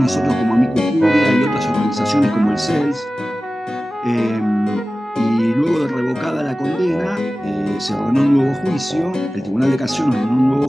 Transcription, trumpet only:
0.08 F#4
1.01 B4
1.47 G#4
1.96 G#4
2.21 D#4
2.32 E4
2.44 F#4
2.81 A#4
2.92 B4
3.42 F#4
3.91 G#4
4.14 D#4
4.28 E4
4.40 F#4
4.76 A#4
4.87 G#4
5.39 B4
5.65 B4
5.88 A#4
6.13 D#4
6.24 E4
6.39 F#4
6.75 A#4
6.86 B4
7.38 F#4
7.89 G#4
8.13 D#4
8.26 E4
8.38 F#4
8.71 G#4
8.77 F#4
9.64 A#4
9.89 G#4
10.12 F#4
10.23 G#4
10.36 G#4

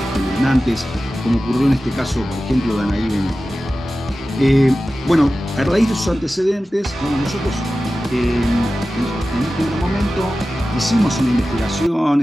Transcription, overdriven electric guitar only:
Already playing: E2 B2 E3
0.00 G3 B3 G4
0.16 E2 B2 E3 G3 B3 G4
0.36 E2 B2 E3 G3 B3 G4
6.85 E2 B2 E3 G3 B3 E4
8.43 E2 B2 E3 G3 B3 E4
10.00 E2 B2 E3 G3 B3 E4
11.57 E2 B2 E3 G3 B3 E4

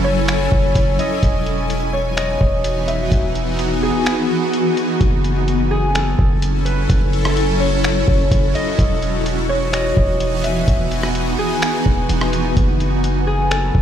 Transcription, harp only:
Already playing: A4 B4
0.04 C#5
0.99 D#5
1.93 C#5
2.17 D#5
2.88 E5
3.83 G#4
5.71 G#4
5.95 A4
6.65 B4
7.60 C#5
8.55 D#5
9.49 C#5
9.73 D#5
10.43 E5
11.39 G#4
13.27 G#4
13.51 A4

